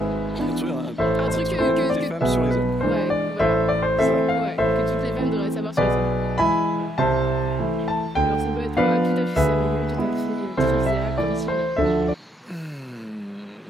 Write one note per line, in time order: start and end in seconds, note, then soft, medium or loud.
0.00 0.37 G#1 soft
0.00 0.37 G#2 soft
0.00 0.65 G#4 soft
0.00 0.65 B4 soft
0.00 0.64 E5 medium
0.38 0.82 E3 soft
0.38 0.82 B3 soft
0.38 0.82 D4 soft
0.98 1.57 A1 soft
0.98 1.57 A2 soft
0.98 1.27 A4 medium
0.98 1.26 C5 medium
0.98 1.26 E5 medium
1.28 1.57 C5 medium
1.59 2.03 E3 soft
1.59 2.03 A3 soft
1.59 2.04 C4 soft
1.59 1.88 E4 medium
1.59 1.88 A4 medium
1.59 1.89 C5 medium
1.90 2.08 D5 medium
2.21 2.79 B1 soft
2.21 2.79 B2 soft
2.21 2.49 G#4 medium
2.21 2.49 B4 medium
2.21 2.47 E5 medium
2.51 2.77 B4 medium
2.81 3.24 E3 soft
2.81 3.24 G#3 soft
2.81 3.24 D4 soft
2.81 3.07 C5 medium
3.10 3.39 D5 medium
3.39 3.97 A1 soft
3.39 3.97 A2 medium
3.39 3.67 A4 medium
3.39 3.67 C5 medium
3.39 3.69 E5 medium
3.69 3.83 D5 medium
3.82 3.98 C5 medium
3.99 4.42 E3 soft
3.99 4.42 A3 soft
3.99 4.42 C4 soft
3.99 4.26 A4 medium
3.99 4.26 C5 medium
3.99 4.28 E5 medium
4.28 4.46 F5 medium
4.58 5.16 A1 soft
4.58 5.16 A2 soft
4.58 5.44 A4 medium
4.58 5.44 C5 medium
4.58 5.43 E5 medium
5.19 5.61 E3 soft
5.19 5.61 A3 soft
5.19 5.61 C4 soft
5.77 6.37 B1 medium
5.77 6.37 B2 medium
5.77 6.35 G#4 medium
5.77 6.35 B4 medium
5.77 6.38 D5 medium
6.38 6.82 E3 soft
6.38 6.82 G#3 soft
6.38 6.82 E4 soft
6.38 6.95 E5 medium
6.38 6.95 G#5 medium
6.38 6.74 B5 medium
6.98 7.57 C2 soft
6.98 7.57 C3 medium
6.98 7.85 C5 medium
6.98 7.85 E5 medium
6.98 7.52 A5 medium
7.59 8.02 E3 soft
7.59 8.02 A3 soft
7.59 8.02 E4 soft
7.88 8.18 A5 medium
8.15 8.75 D2 soft
8.15 8.75 D3 medium
8.15 8.52 G5 medium
8.77 9.20 F3 soft
8.77 9.21 B3 soft
8.77 9.21 D4 soft
8.77 9.33 B4 medium
8.77 9.33 D5 medium
8.77 9.37 F5 medium
9.36 9.95 D2 medium
9.36 9.95 D3 medium
9.36 10.53 G#4 medium
9.36 10.53 B4 medium
9.36 10.57 E5 medium
9.97 10.40 G#3 soft
9.97 10.41 B3 soft
9.97 10.41 E4 soft
10.57 11.16 C2 soft
10.57 11.16 C3 medium
10.57 10.86 E4 medium
10.57 10.86 A4 medium
10.57 10.85 C5 medium
10.86 11.14 E5 medium
11.18 11.62 E3 soft
11.18 11.62 A3 soft
11.18 11.62 E4 soft
11.18 11.36 D5 medium
11.48 11.79 C5 medium
11.76 12.14 D2 soft
11.76 12.14 D3 soft
11.76 12.14 F3 soft
11.76 12.14 A3 soft
11.76 12.14 D4 soft
11.76 12.07 A4 medium
11.76 12.05 E5 medium
12.08 12.14 D5 medium